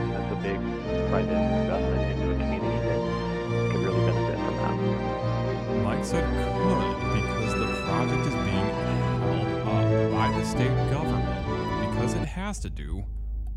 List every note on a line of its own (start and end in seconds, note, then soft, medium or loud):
0.00 0.35 A#1 soft
0.00 0.35 A#2 soft
0.00 0.86 A#2 soft
0.00 0.69 F3 soft
0.00 0.16 A#3 soft
0.00 0.16 D4 soft
0.00 0.15 F4 soft
0.00 0.23 F4 soft
0.00 0.15 A#4 soft
0.00 0.39 D5 soft
0.00 0.40 G5 medium
0.10 0.86 D4 soft
0.16 0.38 A#3 soft
0.16 0.38 D4 soft
0.16 0.39 F4 soft
0.16 0.38 A#4 soft
0.25 0.54 F4 soft
0.39 0.80 A#1 soft
0.39 0.79 A#2 soft
0.39 0.60 A#3 soft
0.39 0.60 D4 soft
0.39 0.61 F4 soft
0.39 0.61 A#4 soft
0.39 0.86 D5 soft
0.39 0.47 F5 medium
0.55 0.86 F4 soft
0.61 0.84 A#3 soft
0.61 0.83 D4 soft
0.61 0.84 F4 soft
0.61 0.84 A#4 soft
0.61 0.84 D5 medium
0.70 0.87 F3 soft
0.84 1.23 C2 soft
0.84 1.23 C3 soft
0.84 1.72 C3 soft
0.84 1.06 A3 soft
0.84 1.06 D#4 soft
0.84 1.05 A4 soft
0.84 1.28 D#5 medium
0.84 1.06 D#5 soft
1.00 1.57 C4 soft
1.07 1.28 A3 soft
1.07 1.27 D#4 soft
1.07 1.27 A4 soft
1.07 1.27 D#5 soft
1.14 1.43 A4 soft
1.28 1.67 C2 soft
1.28 1.68 C3 medium
1.28 1.49 A3 soft
1.28 1.49 D#4 soft
1.28 1.49 A4 soft
1.28 1.50 D#5 soft
1.28 2.16 D#5 soft
1.28 1.72 G5 medium
1.44 2.01 A4 soft
1.50 1.70 A3 soft
1.50 1.71 D#4 soft
1.50 1.71 A4 soft
1.50 1.71 D#5 soft
1.58 2.44 C4 soft
1.72 2.11 C2 soft
1.72 2.12 C3 soft
1.72 2.63 C3 soft
1.72 1.93 A3 soft
1.72 1.93 D#4 soft
1.72 1.93 A4 soft
1.72 1.93 D#5 soft
1.72 1.95 F5 medium
1.87 2.62 D#4 soft
1.94 2.14 A3 soft
1.94 2.14 D#4 soft
1.94 2.15 A4 soft
1.94 2.15 D#5 soft
1.94 2.17 D#5 medium
2.02 2.30 A4 soft
2.15 2.55 C2 soft
2.15 2.55 C3 soft
2.15 2.36 A3 soft
2.15 2.37 D#4 soft
2.15 2.37 A4 soft
2.15 2.37 D#5 soft
2.15 2.62 D#5 soft
2.31 2.62 A4 soft
2.38 2.60 A3 soft
2.38 2.60 D#4 soft
2.38 2.60 A4 soft
2.38 2.60 D#5 soft
2.38 2.49 G5 medium
2.46 2.62 C4 soft
2.51 2.61 A5 soft
2.59 2.99 A#1 medium
2.59 2.99 A#2 medium
2.59 3.45 A#2 soft
2.59 2.81 F3 soft
2.59 2.81 F4 soft
2.59 2.82 A#4 soft
2.59 2.81 D5 soft
2.59 3.04 A#5 medium
2.75 3.31 F3 soft
2.82 3.02 F3 soft
2.82 3.02 F4 soft
2.82 3.04 A#4 soft
2.82 3.03 D5 soft
2.89 3.17 F4 soft
3.03 3.43 A#1 soft
3.03 3.43 A#2 medium
3.03 3.25 F3 soft
3.03 3.24 F4 soft
3.03 3.26 A#4 soft
3.03 3.90 D5 soft
3.03 3.26 D5 soft
3.03 3.26 C6 medium
3.19 3.75 F4 soft
3.26 3.48 F3 soft
3.26 3.47 F4 soft
3.26 3.46 A#4 soft
3.26 3.47 D5 soft
3.26 3.48 A#5 medium
3.32 4.18 F3 soft
3.47 3.87 A#1 medium
3.47 4.33 A#2 soft
3.47 3.87 A#2 medium
3.47 3.68 F3 soft
3.47 3.69 F4 soft
3.47 3.69 A#4 soft
3.47 3.69 D5 soft
3.47 3.92 D6 medium
3.61 4.37 D4 soft
3.70 3.91 F3 soft
3.70 3.91 F4 soft
3.70 3.90 A#4 soft
3.70 3.90 D5 soft
3.76 4.05 F4 soft
3.91 4.30 A#1 medium
3.91 4.31 A#2 medium
3.91 4.12 F3 soft
3.91 4.12 F4 soft
3.91 4.12 A#4 soft
3.91 4.37 D5 soft
3.91 4.12 D5 soft
3.91 4.14 C6 medium
4.06 4.37 F4 soft
4.13 4.35 F3 soft
4.13 4.35 F4 soft
4.13 4.35 A#4 soft
4.13 4.35 D5 soft
4.13 4.35 A#5 medium
4.20 4.37 F3 soft
4.35 4.74 A#1 medium
4.35 5.21 A#2 soft
4.35 4.74 A#2 medium
4.35 4.56 G3 medium
4.35 4.56 D#4 medium
4.35 4.56 G4 medium
4.35 4.55 C5 medium
4.35 4.79 A#5 medium
4.49 5.06 A#3 soft
4.56 4.77 G3 soft
4.56 4.77 D#4 soft
4.56 4.77 G4 soft
4.56 4.77 C5 soft
4.64 4.92 G4 soft
4.78 5.18 A#1 medium
4.78 5.18 A#2 medium
4.78 5.00 G3 soft
4.78 5.00 D#4 soft
4.78 4.99 G4 soft
4.78 4.99 C5 medium
4.78 5.65 D#5 soft
4.78 5.22 G5 medium
4.93 5.50 G4 soft
5.00 5.21 G3 soft
5.00 5.21 D#4 soft
5.00 5.21 G4 soft
5.00 5.21 C5 medium
5.07 5.94 A#3 soft
5.22 5.61 A#1 medium
5.22 6.12 A#2 soft
5.22 5.62 A#2 medium
5.22 5.43 G3 soft
5.22 5.44 D#4 soft
5.22 5.43 G4 medium
5.22 5.43 C5 medium
5.22 5.88 D#5 medium
5.37 6.12 D#4 soft
5.44 5.65 G3 soft
5.44 5.65 D#4 soft
5.44 5.66 G4 soft
5.44 5.65 C5 soft
5.51 5.79 G4 soft
5.66 6.05 A#1 medium
5.66 6.05 A#2 soft
5.66 5.87 G3 soft
5.66 5.87 D#4 soft
5.66 5.87 G4 soft
5.66 5.88 C5 medium
5.66 6.12 D#5 soft
5.81 6.37 G4 soft
5.88 6.08 G3 soft
5.88 6.10 D#4 soft
5.88 6.08 G4 soft
5.88 6.10 C5 soft
5.96 6.12 A#3 soft
6.09 6.49 B1 medium
6.09 6.49 B2 medium
6.09 6.96 B2 medium
6.09 6.31 G3 medium
6.09 6.31 D4 medium
6.09 6.31 G4 medium
6.09 6.31 B4 medium
6.09 6.52 G5 medium
6.24 6.81 B3 soft
6.32 6.54 G3 medium
6.32 6.54 D4 medium
6.32 6.53 G4 medium
6.32 6.53 B4 soft
6.39 6.67 G4 soft
6.54 6.93 B1 medium
6.54 6.93 B2 medium
6.54 6.76 G3 soft
6.54 6.76 D4 soft
6.54 6.76 G4 medium
6.54 6.75 B4 medium
6.54 7.40 D5 soft
6.54 6.99 B5 medium
6.68 7.26 G4 soft
6.77 6.97 G3 soft
6.77 6.97 D4 soft
6.77 6.97 G4 soft
6.77 6.97 B4 medium
6.82 7.69 B3 soft
6.97 7.37 B1 medium
6.97 7.85 B2 medium
6.97 7.37 B2 medium
6.97 7.19 G3 soft
6.97 7.20 D4 soft
6.97 7.20 G4 medium
6.97 7.19 B4 medium
6.97 7.42 D6 medium
7.11 9.67 D4 soft
7.20 7.42 G3 soft
7.20 7.42 D4 soft
7.20 7.40 G4 soft
7.20 7.40 B4 soft
7.27 7.55 G4 soft
7.41 7.81 B1 medium
7.41 7.81 B2 medium
7.41 7.63 G3 soft
7.41 7.63 D4 soft
7.41 7.63 G4 soft
7.41 7.63 B4 medium
7.41 9.67 D5 medium
7.41 7.87 E6 medium
7.56 8.15 G4 soft
7.64 7.86 G3 medium
7.64 7.86 D4 soft
7.64 7.85 G4 soft
7.64 7.84 B4 soft
7.71 7.99 B3 soft
7.85 8.26 B1 medium
7.85 8.75 B2 soft
7.85 8.26 B2 medium
7.85 8.07 E3 medium
7.85 8.07 E4 medium
7.85 8.07 G4 medium
7.85 8.06 B4 medium
7.85 8.54 D6 medium
8.01 8.59 B3 soft
8.08 8.28 E3 medium
8.08 8.28 E4 soft
8.08 8.29 G4 soft
8.08 8.30 B4 soft
8.16 8.45 G4 soft
8.29 8.71 B1 medium
8.29 8.71 B2 medium
8.29 8.51 E3 medium
8.29 8.51 E4 medium
8.29 8.52 G4 soft
8.29 8.52 B4 medium
8.29 9.19 E5 soft
8.46 9.04 G4 soft
8.52 8.73 E3 soft
8.52 8.73 E4 soft
8.52 8.75 G4 medium
8.52 8.75 B4 medium
8.52 8.76 A5 medium
8.61 9.49 B3 soft
8.74 9.15 B1 medium
8.74 9.15 B2 medium
8.74 9.68 B2 soft
8.74 8.96 E3 soft
8.74 8.96 E4 soft
8.74 8.97 G4 medium
8.74 8.97 B4 medium
8.74 9.21 B5 medium
8.90 10.57 E4 soft
8.97 9.19 E3 soft
8.97 9.19 E4 soft
8.97 9.19 G4 soft
8.97 9.20 B4 soft
9.05 9.34 G4 soft
9.20 9.60 B1 medium
9.20 9.60 B2 medium
9.20 9.42 E3 soft
9.20 9.42 E4 soft
9.20 9.41 G4 soft
9.20 9.41 B4 soft
9.20 10.10 E5 soft
9.20 9.65 G5 medium
9.35 9.68 G4 soft
9.42 9.65 E3 soft
9.42 9.64 E4 medium
9.42 9.65 G4 soft
9.42 9.65 B4 soft
9.50 9.67 B3 soft
9.65 10.06 A1 medium
9.65 10.06 A2 medium
9.65 10.58 A2 soft
9.65 9.88 A3 medium
9.65 9.87 E4 medium
9.65 9.87 A4 medium
9.65 9.87 C#5 medium
9.65 10.10 E5 medium
9.81 10.40 E3 soft
9.88 10.10 A3 soft
9.88 10.10 E4 soft
9.88 10.10 A4 soft
9.88 10.10 C#5 soft
9.96 10.25 A4 soft
10.10 10.50 A1 medium
10.10 10.50 A2 medium
10.10 10.32 A3 soft
10.10 10.32 E4 soft
10.10 10.32 A4 soft
10.10 10.33 C#5 soft
10.10 10.58 E5 soft
10.10 10.33 B5 medium
10.26 10.58 A4 soft
10.33 10.55 A3 soft
10.33 10.55 E4 soft
10.33 10.55 A4 soft
10.33 10.56 C#5 soft
10.33 10.56 A5 medium
10.41 10.58 E3 soft
10.54 10.95 B1 medium
10.54 10.95 B2 soft
10.54 11.48 B2 medium
10.54 10.77 D4 soft
10.54 10.76 G4 medium
10.54 10.76 D5 soft
10.54 10.62 G5 medium
10.71 11.30 B3 soft
10.77 10.99 D4 soft
10.77 11.00 G4 soft
10.77 10.99 D5 soft
10.77 10.85 F#5 medium
10.86 11.15 G4 soft
11.00 11.41 B1 medium
11.00 11.41 B2 soft
11.00 11.21 D4 soft
11.00 11.22 G4 soft
11.00 11.22 D5 soft
11.00 11.91 D5 soft
11.00 11.45 G5 medium
11.16 11.48 G4 soft
11.22 11.43 D4 soft
11.22 11.46 G4 soft
11.22 11.46 D5 soft
11.31 11.48 B3 soft
11.44 11.87 A1 soft
11.44 11.87 A2 medium
11.44 12.25 A2 soft
11.44 11.67 A3 medium
11.44 11.67 D4 medium
11.44 11.68 F#4 soft
11.44 11.68 D5 soft
11.44 11.93 B5 medium
11.62 12.22 A3 soft
11.69 11.91 A3 soft
11.69 11.90 D4 soft
11.69 11.91 F#4 soft
11.69 11.91 D5 soft
11.77 12.06 F#4 soft
11.92 12.25 A1 soft
11.92 12.25 A2 medium
11.92 12.15 A3 soft
11.92 12.14 D4 soft
11.92 12.15 F#4 soft
11.92 12.25 D5 soft
11.92 12.15 D5 soft
11.92 12.25 A5 medium
12.08 12.25 F#4 soft
12.15 12.25 A3 soft
12.15 12.25 D4 soft
12.15 12.25 F#4 soft
12.15 12.25 D5 soft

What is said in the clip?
And that's a big private investment into a community that could really benefit from that. Mike said could because the project is being held up by the state government because it has to do